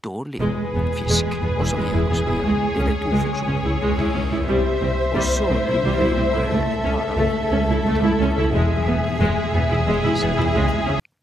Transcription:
0.40 double bass section E1, cello section E2, viola section G#3, violin section G#4 B4
0.75 double bass section E1, cello section E2, viola section B3
1.08 double bass section E1, cello section E2, viola section G#3
1.42 double bass section E1, cello section E2, viola section B3
1.59 double bass section E1, cello section E2, viola section E4
1.76 double bass section E1, cello section E2, viola section G#3
1.93 double bass section E1, cello section E2, viola section E4
2.10 double bass section E1, cello section E2, viola section B3
2.27 double bass section E1, cello section E2, viola section E4
2.44 double bass section C#2, cello section C#2, viola section G#3, violin section C#5
2.78 cello section C#2, double bass section C#2, viola section C#4
3.11 cello section C#2, double bass section C#2, viola section G#3
3.46 cello section C#2, double bass section C#2, viola section C#4
3.63 cello section C#2, double bass section C#2, viola section E4
3.81 cello section C#2, double bass section C#2, viola section G#3
3.97 cello section C#2, double bass section C#2, viola section E4
4.14 cello section C#2, double bass section C#2, viola section C#4
4.31 cello section C#2, double bass section C#2, viola section E4
4.48 cello section C2, double bass section C2, viola section G3, violin section C5 E5
4.82 cello section C2, double bass section C2, viola section C4
5.15 cello section C2, double bass section C2, viola section G3
5.50 cello section C2, double bass section C2, viola section C4
5.67 cello section C2, double bass section C2, viola section E4
5.84 double bass section C2, cello section C2, viola section G3
6.00 cello section C2, double bass section C2, viola section E4
6.17 double bass section C2, cello section C2, viola section C4
6.34 double bass section C2, cello section C2, viola section E4
6.50 double bass section C#2, cello section C#2, viola section A3, violin section A4
6.84 double bass section C#2, cello section C#2, viola section C#4
7.17 cello section C#2, double bass section C#2, viola section A3
7.51 cello section C#2, double bass section C#2, viola section C#4
7.68 cello section C#2, double bass section C#2, viola section E4
7.84 cello section C#2, double bass section C#2, viola section A3
8.01 cello section C#2, double bass section C#2, viola section E4
8.19 cello section C#2, double bass section C#2, viola section C#4
8.36 double bass section C#2, cello section C#2, viola section E4
8.51 double bass section E1, cello section E2, timpani E2, viola section G#3, violin section G#4 E5
8.87 double bass section E1, cello section E2, viola section B3
9.20 double bass section E1, cello section E2, viola section G#3
9.54 double bass section E1, cello section E2, viola section B3
9.69 double bass section E1, cello section E2, viola section E4
9.87 double bass section E1, cello section E2, viola section G#3
10.04 double bass section E1, cello section E2, viola section E4
10.21 double bass section E1, cello section E2, viola section B3
10.37 double bass section E1, cello section E2, viola section E4
10.55 double bass section C#2, cello section C#3, viola section G#3
10.88 double bass section C#2, cello section C#3, viola section C#4

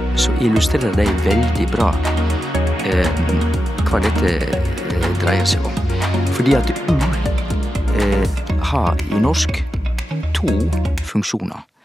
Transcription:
Already playing: sub bass B1, supersaw synth D#3 F#3 B3 F#4
0.19 synth stab F#3 B3 D#4 A#4
0.56 sub bass D#2, supersaw synth C#3 A#3 D#4, synth stab F#3 C#4 D#4 A#4, clean electric guitar D#4, synth pluck D#5, kick, closed hi-hat
0.69 muted clean electric guitar stroke, closed hi-hat
0.81 clean electric guitar C#4, closed hi-hat
0.93 sub bass D#2, synth stab F#3 C#4 D#4 F#4, kick, closed hi-hat
1.06 clean electric guitar A#3, clap, closed hi-hat
1.18 muted clean electric guitar stroke, closed hi-hat
1.30 synth stab F#3 C#4 D#4 A#4, synth pluck F5, closed hi-hat
1.43 clean electric guitar A#3, closed hi-hat
1.55 synth stab F#3 C#4 D#4 G#4, kick, closed hi-hat
1.68 closed hi-hat
1.80 sub bass D#2, clean electric guitar G#3, kick, closed hi-hat
1.92 synth stab F#3 C#4 D#4 F4, closed hi-hat
2.05 synth pluck D#5, muted clean electric guitar stroke, clap, closed hi-hat
2.17 synth stab F#3 C#4 D#4 A#4, clean electric guitar A#3, closed hi-hat
2.30 clean electric guitar C#4, closed hi-hat
2.42 closed hi-hat
2.54 sub bass D#2, synth stab F#3 C#4 D#4 G#4, clean electric guitar D#4, synth pluck C#5, closed hi-hat
2.67 muted clean electric guitar stroke, closed hi-hat
2.79 clean electric guitar C#4, closed hi-hat
2.92 sub bass D#2, synth stab F#3 C#4 D#4 A#4, synth pluck C#5, kick, closed hi-hat
3.04 clean electric guitar A#3, clap, closed hi-hat
3.17 muted clean electric guitar stroke, closed hi-hat
3.29 synth stab F#3 C#4 D#4 A#4, synth pluck A#4, closed hi-hat
3.41 clean electric guitar A#3, closed hi-hat
3.54 synth stab F#3 C#4 D#4 A#4, kick, closed hi-hat
3.66 closed hi-hat
3.78 sub bass D#2, clean electric guitar G#3, kick, closed hi-hat
3.91 synth stab F#3 C#4 D#4 A#4, closed hi-hat
4.03 clap, closed hi-hat
4.16 synth stab F#3 C#4 D#4 A#4, clean electric guitar A#3, closed hi-hat
4.28 muted clean electric guitar stroke, kick, closed hi-hat
4.41 clean electric guitar C#4, closed hi-hat
4.53 sub bass F#2, synth stab F#3 C#4 F4 A#4, supersaw synth F4, clean electric guitar F#4, synth pluck C#5, kick, closed hi-hat
4.65 muted clean electric guitar stroke, closed hi-hat
4.78 clean electric guitar C#4, closed hi-hat
4.90 sub bass F#2, synth stab F#3 C#4 F4 A#4, kick, closed hi-hat
5.03 clean electric guitar A#3, clap, closed hi-hat
5.15 muted clean electric guitar stroke, closed hi-hat
5.27 synth stab F#3 C#4 F4 A#4, synth pluck F5, closed hi-hat
5.40 clean electric guitar A#3, closed hi-hat
5.52 synth stab F#3 C#4 F4 C#5, kick, closed hi-hat
5.65 closed hi-hat
5.77 sub bass F#2, clean electric guitar G#3, kick, closed hi-hat
5.89 synth stab F#3 C#4 F4 A#4, closed hi-hat
6.02 synth pluck D#5, muted clean electric guitar stroke, clap, closed hi-hat
6.14 synth stab F#3 C#4 F4 A#4, clean electric guitar A#3, closed hi-hat
6.26 clean electric guitar C#4, closed hi-hat
6.39 closed hi-hat
6.51 sub bass A#1, supersaw synth D3 F3 G#3, synth stab G#3 D4 F4 A#4, clean electric guitar A#3, synth pluck F5, closed hi-hat
6.64 muted clean electric guitar stroke, closed hi-hat
6.76 clean electric guitar D4, closed hi-hat
6.88 sub bass A#1, synth stab G#3 D4 F4 A#4, synth pluck D#5, kick, closed hi-hat
7.01 clean electric guitar C#4, clap, closed hi-hat
7.13 muted clean electric guitar stroke, closed hi-hat
7.26 synth stab G#3 D4 F4 A#4, synth pluck D5, kick, closed hi-hat
7.38 clean electric guitar D4, closed hi-hat
7.50 synth stab G#3 D4 F4 A#4, kick, closed hi-hat
7.63 closed hi-hat
7.75 sub bass A#1, clean electric guitar D4, kick, closed hi-hat
7.87 synth stab G#3 D4 F4 A#4, closed hi-hat
8.00 clap, closed hi-hat
8.12 synth stab G#3 D4 F4 A#4, clean electric guitar C#4, closed hi-hat
8.25 muted clean electric guitar stroke, kick, open hi-hat
8.37 clean electric guitar D4, closed hi-hat
8.49 sub bass D#2, synth stab F#3 D#4 C#5, clean electric guitar D#4, kick
8.74 muted clean electric guitar stroke
8.87 synth stab F#3 D#4 C#5, clean electric guitar C#4, kick
8.99 finger snap
9.12 synth stab F#3 D#4 C#5, clean electric guitar C#4
9.24 sub bass D#2, muted clean electric guitar stroke
9.36 clean electric guitar D#4
9.49 clean electric guitar C#4, kick
9.74 sub bass A#1, muted clean electric guitar stroke, kick
9.86 clean electric guitar D#4
9.98 finger snap, muted clean electric guitar stroke
10.11 sub bass D#3, clean electric guitar C#4
10.23 sub bass D#2, clean electric guitar D#4
10.48 sub bass D#2, synth stab F#3 D#4 C#5, clean electric guitar D#4, closed hi-hat
10.60 closed hi-hat
10.72 synth stab F#3 D#4 F4, muted clean electric guitar stroke, closed hi-hat
10.85 clean electric guitar C#4, kick, closed hi-hat
10.98 finger snap, closed hi-hat

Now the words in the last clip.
så illustrerer de veldig bra eh, hva dette eh, dreier seg om. Fordi at U eh, har i norsk to funksjoner.